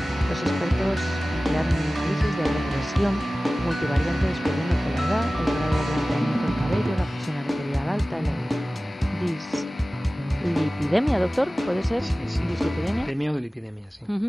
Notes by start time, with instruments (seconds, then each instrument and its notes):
Already playing: overdriven electric guitar C#3 F#3 B3 C#4, analog synth pad C#4 F#4 B4 F#5, glockenspiel F#6
0.08 fingered electric bass C#2
0.20 overdriven electric guitar C#3 F#3 B3 C#4, kick, crash
0.46 fingered electric bass F#2, overdriven electric guitar C#3 F#3 B3 C#4, snare, crash
0.70 fingered electric bass B1, overdriven electric guitar B2 F#3 B3 D4, analog synth pad D4 B4, kick, crash
0.96 fingered electric bass E2, overdriven electric guitar B2 F#3 B3 D4, glockenspiel F#6, crash
1.20 overdriven electric guitar B2 F#3 B3 D4, crash
1.34 fingered electric bass B1
1.45 overdriven electric guitar B2 F#3 B3 D4, snare, crash
1.58 fingered electric bass C#2
1.70 fingered electric bass D2, overdriven electric guitar D3 F#3 A3 D4, analog synth pad A4 F#5, kick, crash
1.95 overdriven electric guitar D3 F#3 A3 D4, glockenspiel D6, crash
2.08 fingered electric bass D3
2.21 overdriven electric guitar D3 F#3 A3 D4, glockenspiel A6, kick, crash
2.45 fingered electric bass C#2, overdriven electric guitar D3 F#3 A3 D4, snare, crash
2.71 fingered electric bass C2, overdriven electric guitar D3 F#3 A3 D4, crash
2.95 fingered electric bass B1, overdriven electric guitar B2 F#3 B3 D4, analog synth pad B4 F#5, glockenspiel D6, kick, crash
3.20 overdriven electric guitar B2 F#3 B3 D4, crash
3.34 fingered electric bass B2
3.45 overdriven electric guitar B2 F#3 B3 D4, snare, crash
3.58 fingered electric bass B1
3.71 overdriven electric guitar B2 F#3 B3 D4, glockenspiel F#6, crash
3.83 fingered electric bass B2
3.96 fingered electric bass C#2, overdriven electric guitar C#3 F#3 B3 C#4, analog synth pad C#4 F#4 F#5, kick, crash
4.09 fingered electric bass C#2
4.21 overdriven electric guitar C#3 F#3 B3 C#4, kick, crash
4.45 fingered electric bass F#2, overdriven electric guitar C#3 F#3 B3 C#4, snare, crash
4.70 fingered electric bass B1, overdriven electric guitar B2 F#3 B3 D4, analog synth pad D4, kick, crash
4.96 fingered electric bass E2, overdriven electric guitar B2 F#3 B3 D4, glockenspiel E6, crash
5.21 overdriven electric guitar B2 F#3 B3 D4, crash
5.34 fingered electric bass B1, glockenspiel D6
5.46 overdriven electric guitar B2 F#3 B3 D4, snare, crash
5.59 fingered electric bass A1
5.71 fingered electric bass B1, overdriven electric guitar B2 F#3 B3 D4, analog synth pad D4 B4, glockenspiel B5, kick, crash
5.97 overdriven electric guitar B2 F#3 B3 D4, snare
6.09 fingered electric bass B2, snare
6.21 overdriven electric guitar B2 F#3 B3 D4, high tom
6.35 high tom
6.48 fingered electric bass A1, overdriven electric guitar B2 F#3 B3 D4, mid tom
6.60 mid tom
6.73 fingered electric bass B2, overdriven electric guitar B2 F#3 B3 D4, floor tom
6.85 floor tom
6.98 overdriven electric guitar B2 F#3 B3 D4, fingered electric bass B2, kick, crash
7.23 overdriven electric guitar F#3 B3 D4, closed hi-hat
7.49 overdriven electric guitar B2 F#3 B3 D4, snare, closed hi-hat
7.74 kick, closed hi-hat
7.86 fingered electric bass D3
7.99 kick, closed hi-hat
8.12 fingered electric bass E3
8.24 overdriven electric guitar F#3 B3 D4, kick, closed hi-hat
8.38 fingered electric bass B2
8.51 overdriven electric guitar B2 F#3 B3 D4, fingered electric bass B2, snare, closed hi-hat
8.76 fingered electric bass G#2, overdriven electric guitar F#3 B3 D4, closed hi-hat
9.01 overdriven electric guitar G2 D3 G3 B3 D4, fingered electric bass G2, kick, closed hi-hat
9.27 overdriven electric guitar B3 D4, closed hi-hat
9.31 overdriven electric guitar G3
9.52 overdriven electric guitar G2 D3 G3 B3 D4, snare, closed hi-hat
9.79 kick, closed hi-hat
9.93 fingered electric bass B2
10.05 kick, closed hi-hat
10.18 fingered electric bass C#3
10.30 overdriven electric guitar G3 B3 D4, kick, closed hi-hat
10.44 fingered electric bass G2, snare
10.55 fingered electric bass G2, overdriven electric guitar D3 G3 B3 D4, snare, closed hi-hat
10.81 fingered electric bass F#2, overdriven electric guitar G3 B3 D4, closed hi-hat
11.07 fingered electric bass E2, overdriven electric guitar E3 G3 B3 E4, kick, closed hi-hat
11.33 overdriven electric guitar G3 B3 E4, closed hi-hat
11.58 overdriven electric guitar E3 G3 B3 E4, snare, closed hi-hat
11.84 kick, closed hi-hat
11.99 fingered electric bass G2
12.10 kick, closed hi-hat
12.23 fingered electric bass A2
12.35 overdriven electric guitar G3 B3 E4, kick, closed hi-hat
12.48 fingered electric bass E2, snare
12.61 fingered electric bass E2, overdriven electric guitar E3 G3 B3 E4, snare, closed hi-hat
12.87 fingered electric bass E2, overdriven electric guitar G3 B3 E4, closed hi-hat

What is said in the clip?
Los expertos emplearon un análisis de regresión multivariante descubriendo que la edad, el grado de blanqueamiento del cabello, la presión arterial alta y la dis lipidemia, doctor, ¿puede ser? Sí, sí, Dislipidemia. Lipidemia o lipidemia, sí.